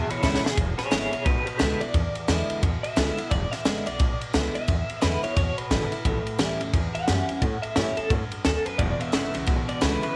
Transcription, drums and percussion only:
0.10 ride
0.23 kick, snare
0.35 snare
0.46 snare
0.58 kick, ride
0.79 snare, ride
0.92 snare, ride
1.13 ride
1.26 kick, ride
1.47 ride
1.60 snare, ride
1.81 ride
1.94 kick, ride
2.15 ride
2.28 snare, ride
2.50 ride
2.63 kick, ride
2.84 ride
2.97 snare, ride
3.18 ride
3.31 kick, ride
3.53 snare, ride
3.65 snare, ride
3.87 ride
4.00 kick, ride
4.21 ride
4.34 snare, ride
4.55 ride
4.68 kick, ride
4.90 ride
5.02 snare, ride
5.24 ride
5.37 kick, ride
5.58 ride
5.71 kick, snare, ride
5.92 ride
6.05 kick, ride
6.27 ride
6.39 snare, ride
6.61 ride
6.74 kick, ride
6.95 ride
7.08 snare, ride
7.29 ride
7.42 kick, ride
7.63 ride
7.76 snare, ride
7.97 ride
8.10 kick, ride
8.32 ride
8.45 snare, ride
8.66 ride
8.79 kick, ride
9.01 ride
9.13 snare, ride
9.35 ride
9.47 kick, ride
9.69 ride
9.82 snare, ride
10.03 ride

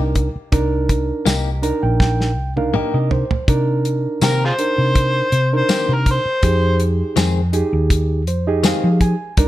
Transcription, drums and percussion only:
0.15 kick, closed hi-hat
0.52 kick, closed hi-hat
0.89 kick, closed hi-hat
1.26 snare, closed hi-hat, tambourine
1.63 closed hi-hat
2.00 kick, snare
2.21 snare
2.57 high tom
2.74 mid tom
3.11 floor tom
3.31 floor tom
3.48 kick, closed hi-hat
3.85 closed hi-hat
4.21 snare, closed hi-hat, tambourine
4.59 closed hi-hat
4.95 kick, closed hi-hat
5.32 closed hi-hat
5.69 snare, closed hi-hat, tambourine
6.06 kick, closed hi-hat
6.43 kick, closed hi-hat
6.80 closed hi-hat
7.17 snare, closed hi-hat, tambourine
7.53 closed hi-hat
7.90 kick, closed hi-hat
8.27 closed hi-hat
8.64 snare, closed hi-hat, tambourine
9.01 kick, closed hi-hat
9.37 kick, closed hi-hat

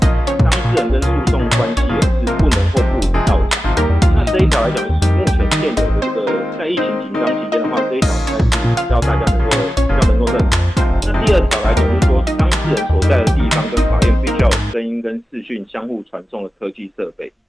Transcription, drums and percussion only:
0.02 kick, closed hi-hat
0.27 closed hi-hat
0.40 kick
0.52 clap, closed hi-hat
0.77 closed hi-hat
1.02 closed hi-hat
1.27 kick, closed hi-hat
1.52 clap, closed hi-hat
1.77 closed hi-hat
2.02 kick, closed hi-hat
2.27 closed hi-hat
2.39 kick
2.52 clap, closed hi-hat
2.77 kick, closed hi-hat
3.02 closed hi-hat
3.27 kick, closed hi-hat
3.52 clap, closed hi-hat
3.77 closed hi-hat
4.02 kick, closed hi-hat
4.27 closed hi-hat
4.39 kick
4.52 clap, closed hi-hat
4.77 closed hi-hat
5.02 closed hi-hat
5.27 kick, closed hi-hat
5.52 clap, closed hi-hat
5.77 closed hi-hat
8.02 kick, closed hi-hat, crash
8.27 closed hi-hat
8.40 kick
8.52 clap, closed hi-hat
8.77 closed hi-hat
9.02 closed hi-hat
9.27 kick, closed hi-hat
9.52 clap, closed hi-hat
9.77 closed hi-hat
10.02 kick, closed hi-hat
10.27 closed hi-hat
10.40 kick
10.52 clap, closed hi-hat
10.77 kick, closed hi-hat
11.02 closed hi-hat
11.27 kick, closed hi-hat
11.52 clap, closed hi-hat
11.77 closed hi-hat
12.02 kick, closed hi-hat
12.27 closed hi-hat
12.39 kick
12.52 clap, closed hi-hat
12.77 closed hi-hat
13.02 closed hi-hat
13.27 kick, closed hi-hat
13.52 clap, closed hi-hat
13.77 closed hi-hat
14.02 kick, closed hi-hat
14.27 closed hi-hat
14.39 kick
14.52 clap, closed hi-hat

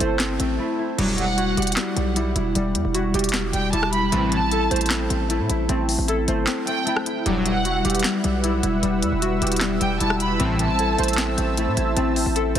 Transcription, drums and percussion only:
0.00 closed hi-hat
0.19 snare, clap, closed hi-hat
0.40 closed hi-hat
0.99 closed hi-hat, crash
1.18 closed hi-hat
1.38 closed hi-hat
1.57 closed hi-hat
1.62 closed hi-hat
1.67 closed hi-hat
1.72 closed hi-hat
1.76 snare, clap
1.97 closed hi-hat
2.16 closed hi-hat
2.36 closed hi-hat
2.55 closed hi-hat
2.75 closed hi-hat
2.95 closed hi-hat
3.14 closed hi-hat
3.19 closed hi-hat
3.24 closed hi-hat
3.29 closed hi-hat
3.33 snare, clap, closed hi-hat
3.53 closed hi-hat
3.73 closed hi-hat
3.83 cross-stick
3.93 closed hi-hat
4.12 closed hi-hat
4.32 closed hi-hat
4.51 closed hi-hat
4.71 closed hi-hat
4.76 closed hi-hat
4.81 closed hi-hat
4.86 closed hi-hat
4.90 snare, clap, closed hi-hat
5.10 closed hi-hat
5.30 closed hi-hat
5.50 closed hi-hat
5.69 closed hi-hat
5.89 open hi-hat
6.08 closed hi-hat
6.28 closed hi-hat
6.47 snare, clap, closed hi-hat
6.67 closed hi-hat
6.87 closed hi-hat
6.96 cross-stick
7.06 closed hi-hat
7.26 closed hi-hat
7.46 closed hi-hat
7.65 closed hi-hat
7.85 closed hi-hat
7.90 closed hi-hat
7.95 closed hi-hat
7.99 closed hi-hat
8.04 snare, clap, closed hi-hat
8.24 closed hi-hat
8.44 closed hi-hat
8.63 closed hi-hat
8.83 closed hi-hat
9.02 closed hi-hat
9.22 closed hi-hat
9.42 closed hi-hat
9.47 closed hi-hat
9.52 closed hi-hat
9.56 closed hi-hat
9.61 snare, clap
9.81 closed hi-hat
10.00 closed hi-hat
10.10 cross-stick
10.20 closed hi-hat
10.40 closed hi-hat
10.59 closed hi-hat
10.79 closed hi-hat
10.98 closed hi-hat
11.03 closed hi-hat
11.08 closed hi-hat
11.13 closed hi-hat
11.17 snare, clap, closed hi-hat
11.38 closed hi-hat
11.57 closed hi-hat
11.77 closed hi-hat
11.97 closed hi-hat
12.16 open hi-hat
12.36 closed hi-hat
12.55 closed hi-hat

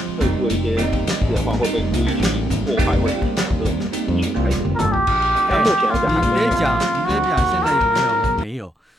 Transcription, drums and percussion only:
0.21 kick, hi-hat pedal, ride, high conga, low conga
0.50 hi-hat pedal, ride
0.78 hi-hat pedal, ride, low conga
0.93 kick, ride, high conga
1.07 snare, hi-hat pedal, ride
1.22 kick
1.36 kick, hi-hat pedal, ride, low conga
1.51 snare, high conga
1.64 hi-hat pedal, ride
1.94 hi-hat pedal, ride, high conga
2.08 ride
2.22 snare, hi-hat pedal, ride
2.50 kick, hi-hat pedal, ride, high conga, low conga
2.66 snare
2.79 kick, hi-hat pedal, ride
2.93 kick, high conga
3.08 hi-hat pedal, ride
3.22 kick, high conga
3.37 snare, hi-hat pedal, ride
3.50 kick
3.65 kick, hi-hat pedal, ride, low conga
3.80 snare, high conga
3.93 hi-hat pedal, ride
4.22 hi-hat pedal, ride, high conga
4.50 snare, hi-hat pedal
4.65 high tom
4.79 hi-hat pedal, mid tom, high conga, low conga
4.94 floor tom
5.07 kick, crash
5.22 ride
5.36 hi-hat pedal
5.51 kick, ride
5.65 snare, hi-hat pedal, ride
5.80 ride
5.94 kick, hi-hat pedal
6.09 ride
6.23 kick, hi-hat pedal, ride
6.37 ride
6.51 kick, hi-hat pedal
6.65 ride
6.80 snare, hi-hat pedal, ride
6.95 ride
7.09 hi-hat pedal
7.23 ride
7.37 kick, hi-hat pedal, ride
7.51 ride
7.66 hi-hat pedal
7.81 kick, ride
7.95 snare, hi-hat pedal, ride
8.09 ride
8.24 kick, hi-hat pedal
8.38 ride

